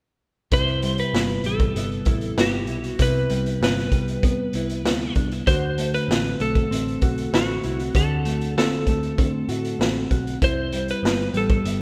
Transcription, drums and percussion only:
0.51 kick loud
0.51 closed hi-hat medium
0.68 closed hi-hat soft
0.82 closed hi-hat medium
0.98 closed hi-hat medium
1.15 snare loud
1.28 closed hi-hat soft
1.44 closed hi-hat medium
1.60 kick medium
1.60 closed hi-hat soft
1.76 closed hi-hat medium
1.91 closed hi-hat soft
2.05 kick medium
2.05 closed hi-hat medium
2.21 closed hi-hat soft
2.38 snare loud
2.67 closed hi-hat medium
2.84 closed hi-hat soft
2.99 kick loud
2.99 closed hi-hat medium
3.15 closed hi-hat soft
3.30 closed hi-hat medium
3.46 closed hi-hat soft
3.63 snare loud
3.79 snare soft
3.92 kick medium
3.92 closed hi-hat medium
4.08 closed hi-hat soft
4.23 kick medium
4.23 closed hi-hat medium
4.53 closed hi-hat medium
4.69 closed hi-hat medium
4.85 snare loud
5.15 kick medium
5.15 closed hi-hat medium
5.32 closed hi-hat soft
5.47 kick loud
5.47 closed hi-hat medium
5.78 closed hi-hat medium
5.94 closed hi-hat soft
6.11 snare loud
6.24 closed hi-hat soft
6.40 closed hi-hat medium
6.55 kick medium
6.55 closed hi-hat soft
6.72 closed hi-hat medium
6.88 closed hi-hat soft
7.01 kick medium
7.01 closed hi-hat medium
7.18 closed hi-hat medium
7.34 snare loud
7.63 closed hi-hat medium
7.79 closed hi-hat soft
7.95 kick loud
7.95 closed hi-hat medium
8.25 closed hi-hat medium
8.41 closed hi-hat soft
8.58 snare loud
8.71 closed hi-hat soft
8.87 kick medium
8.87 closed hi-hat medium
9.03 closed hi-hat soft
9.18 kick loud
9.18 closed hi-hat medium
9.49 closed hi-hat medium
9.65 closed hi-hat medium
9.81 snare loud
10.11 kick medium
10.11 closed hi-hat medium
10.27 closed hi-hat soft
10.42 kick loud
10.42 closed hi-hat medium
10.72 closed hi-hat medium
10.88 closed hi-hat soft
11.05 snare medium
11.18 closed hi-hat soft
11.34 closed hi-hat medium
11.50 kick medium
11.50 closed hi-hat soft
11.65 closed hi-hat medium

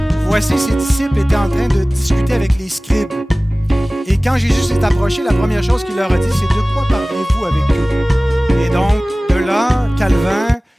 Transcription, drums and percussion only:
0.10 kick loud
0.10 snare medium
0.30 snare medium
0.50 mid tom medium
0.70 floor tom medium
0.90 kick loud
0.90 closed hi-hat medium
1.30 kick medium
1.30 open hi-hat medium
1.51 closed hi-hat medium
1.70 kick loud
1.70 cross-stick loud
1.70 closed hi-hat medium
1.91 closed hi-hat soft
2.10 kick medium
2.10 closed hi-hat medium
2.32 closed hi-hat soft
2.50 kick loud
2.50 closed hi-hat medium
2.70 closed hi-hat medium
2.90 kick medium
2.90 closed hi-hat medium
3.11 closed hi-hat medium
3.30 kick loud
3.30 cross-stick loud
3.30 closed hi-hat medium
3.70 kick medium
3.70 open hi-hat medium
4.10 kick loud
4.10 closed hi-hat medium
4.50 kick medium
4.50 open hi-hat medium
4.71 closed hi-hat soft
4.90 kick loud
4.90 cross-stick loud
4.90 closed hi-hat medium
5.11 closed hi-hat soft
5.30 kick medium
5.30 closed hi-hat medium
5.52 closed hi-hat soft
5.70 kick loud
5.70 closed hi-hat medium
5.90 closed hi-hat medium
6.10 kick medium
6.10 closed hi-hat medium
6.31 closed hi-hat medium
6.50 kick loud
6.50 cross-stick loud
6.50 closed hi-hat medium
6.90 kick medium
6.90 open hi-hat medium
7.30 kick loud
7.30 closed hi-hat medium
7.70 kick medium
7.70 open hi-hat medium
7.91 closed hi-hat medium
8.10 kick loud
8.10 cross-stick loud
8.10 closed hi-hat medium
8.31 closed hi-hat soft
8.50 kick medium
8.50 closed hi-hat medium
8.72 closed hi-hat soft
8.89 kick loud
8.89 closed hi-hat medium
9.10 closed hi-hat medium
9.30 kick medium
9.30 closed hi-hat medium
9.50 closed hi-hat medium
9.70 kick loud
9.70 cross-stick loud
9.70 closed hi-hat medium
10.10 kick medium
10.10 open hi-hat medium
10.30 cross-stick medium
10.49 kick loud
10.49 closed hi-hat medium

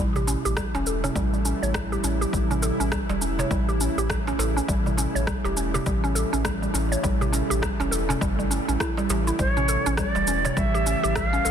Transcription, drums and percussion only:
0.16 darbuka dum medium
0.16 cabasa soft
0.27 darbuka tek medium
0.27 cabasa medium
0.45 cabasa soft
0.57 kick loud
0.57 cross-stick loud
0.57 cabasa soft
0.75 darbuka tek medium
0.75 cabasa soft
0.87 cabasa medium
1.04 darbuka tek medium
1.04 darbuka dum medium
1.04 cabasa soft
1.16 kick loud
1.16 cabasa soft
1.34 cabasa soft
1.45 cabasa medium
1.63 cabasa soft
1.74 kick loud
1.74 cross-stick loud
1.74 cabasa soft
1.93 cabasa soft
2.04 darbuka ka medium
2.04 cabasa medium
2.22 cabasa soft
2.33 kick loud
2.33 cabasa soft
2.51 darbuka ka soft
2.51 darbuka dum medium
2.51 cabasa soft
2.63 darbuka tek medium
2.63 cabasa medium
2.81 cabasa soft
2.92 kick medium
2.92 cross-stick loud
2.92 cabasa soft
3.09 darbuka tek medium
3.09 cabasa soft
3.22 cabasa medium
3.38 darbuka tek medium
3.38 darbuka dum medium
3.38 cabasa soft
3.51 kick loud
3.51 cabasa soft
3.69 cabasa soft
3.81 cabasa medium
3.98 cabasa soft
4.10 kick loud
4.10 cross-stick loud
4.10 cabasa soft
4.27 darbuka tek medium
4.27 cabasa soft
4.39 darbuka tek medium
4.39 cabasa medium
4.58 cabasa soft
4.68 kick loud
4.68 cabasa soft
4.86 darbuka dum medium
4.86 cabasa soft
4.97 darbuka tek medium
4.97 cabasa medium
5.16 cabasa soft
5.27 kick loud
5.27 cross-stick medium
5.27 cabasa soft
5.45 darbuka tek medium
5.45 cabasa soft
5.57 cabasa medium
5.74 darbuka tek medium
5.74 darbuka dum medium
5.74 cabasa soft
5.86 kick loud
5.86 cabasa soft
6.04 cabasa soft
6.16 cabasa medium
6.34 cabasa soft
6.45 kick loud
6.45 cross-stick loud
6.45 cabasa soft
6.63 cabasa soft
6.75 darbuka ka medium
6.75 cabasa medium
6.92 cabasa soft
7.04 kick loud
7.04 cabasa soft
7.21 darbuka ka soft
7.21 darbuka dum medium
7.21 cabasa soft
7.33 darbuka tek medium
7.33 cabasa medium
7.51 cabasa soft
7.63 kick loud
7.63 cross-stick loud
7.63 cabasa soft
7.80 darbuka tek medium
7.80 cabasa soft
7.93 cabasa medium
8.10 darbuka tek medium
8.10 darbuka dum medium
8.10 cabasa soft
8.21 kick loud
8.21 cabasa soft
8.40 cabasa soft
8.51 cabasa medium
8.69 cabasa soft
8.80 kick loud
8.80 cross-stick medium
8.80 cabasa soft
8.97 darbuka tek medium
8.97 cabasa soft
9.10 darbuka tek medium
9.10 cabasa medium
9.27 cabasa soft
9.39 kick medium
9.39 cabasa soft
9.57 darbuka dum medium
9.57 cabasa soft
9.68 darbuka tek soft
9.68 cabasa medium
9.86 cabasa soft
9.97 kick medium
9.97 cross-stick medium
9.97 cabasa soft
10.15 darbuka tek medium
10.15 cabasa soft
10.27 cabasa medium
10.45 darbuka tek medium
10.45 darbuka dum medium
10.45 cabasa soft
10.57 kick loud
10.57 cabasa soft
10.75 cabasa soft
10.87 cabasa medium
11.04 cabasa soft
11.16 kick loud
11.16 cross-stick loud
11.16 cabasa soft
11.34 cabasa soft
11.45 darbuka ka medium
11.45 cabasa medium

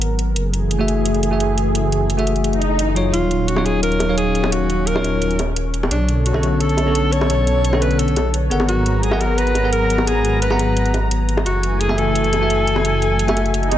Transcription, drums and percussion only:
0.01 closed hi-hat medium
0.19 closed hi-hat medium
0.36 closed hi-hat medium
0.54 closed hi-hat medium
0.71 closed hi-hat medium
0.88 closed hi-hat medium
1.06 closed hi-hat medium
1.14 closed hi-hat soft
1.23 closed hi-hat medium
1.40 closed hi-hat medium
1.58 closed hi-hat medium
1.75 closed hi-hat medium
1.92 closed hi-hat medium
2.10 closed hi-hat medium
2.19 closed hi-hat soft
2.27 closed hi-hat medium
2.36 closed hi-hat soft
2.44 closed hi-hat medium
2.53 closed hi-hat soft
2.62 closed hi-hat medium
2.79 closed hi-hat medium
2.96 closed hi-hat medium
3.14 closed hi-hat medium
3.31 closed hi-hat medium
3.48 closed hi-hat medium
3.56 high bongo medium
3.66 closed hi-hat medium
3.83 closed hi-hat medium
3.92 closed hi-hat soft
4.00 closed hi-hat medium
4.00 high bongo medium
4.18 closed hi-hat medium
4.35 closed hi-hat medium
4.44 high bongo medium
4.52 closed hi-hat medium
4.70 closed hi-hat medium
4.87 closed hi-hat medium
4.96 high bongo medium
5.04 closed hi-hat medium
5.22 closed hi-hat medium
5.31 closed hi-hat soft
5.39 closed hi-hat medium
5.39 high bongo medium
5.56 closed hi-hat medium
5.74 closed hi-hat medium
5.83 high bongo medium
5.91 closed hi-hat medium
6.08 closed hi-hat medium
6.26 closed hi-hat medium
6.34 high bongo medium
6.43 closed hi-hat medium
6.60 closed hi-hat medium
6.69 closed hi-hat soft
6.77 closed hi-hat medium
6.77 high bongo medium
6.95 closed hi-hat medium
7.12 closed hi-hat medium
7.21 high bongo medium
7.30 closed hi-hat medium
7.47 closed hi-hat medium
7.64 closed hi-hat medium
7.73 high bongo medium
7.82 closed hi-hat medium
7.91 closed hi-hat soft
7.99 closed hi-hat medium
8.08 closed hi-hat soft
8.16 closed hi-hat medium
8.16 high bongo medium
8.34 closed hi-hat medium
8.51 closed hi-hat medium
8.60 high bongo medium
8.69 closed hi-hat medium
8.86 closed hi-hat medium
9.03 closed hi-hat medium
9.11 high bongo medium
9.21 closed hi-hat medium
9.38 closed hi-hat medium
9.47 closed hi-hat soft
9.55 closed hi-hat medium
9.55 high bongo medium
9.73 closed hi-hat medium
9.90 closed hi-hat medium
9.98 high bongo medium
10.07 closed hi-hat medium
10.25 closed hi-hat medium
10.42 closed hi-hat medium
10.50 high bongo medium
10.59 closed hi-hat medium
10.77 closed hi-hat medium
10.86 closed hi-hat soft
10.94 closed hi-hat medium
10.94 high bongo medium
11.11 closed hi-hat medium
11.29 closed hi-hat medium
11.37 high bongo medium
11.46 closed hi-hat medium
11.63 closed hi-hat medium
11.81 closed hi-hat medium
11.89 high bongo medium
11.98 closed hi-hat medium
12.15 closed hi-hat medium
12.24 closed hi-hat soft
12.33 closed hi-hat medium
12.33 high bongo medium
12.50 closed hi-hat medium
12.67 closed hi-hat medium
12.76 high bongo medium
12.85 closed hi-hat medium
13.02 closed hi-hat medium
13.19 closed hi-hat medium
13.28 closed hi-hat soft
13.28 high bongo medium
13.37 closed hi-hat medium
13.46 closed hi-hat soft
13.54 closed hi-hat medium
13.63 closed hi-hat soft
13.71 closed hi-hat medium
13.71 high bongo medium

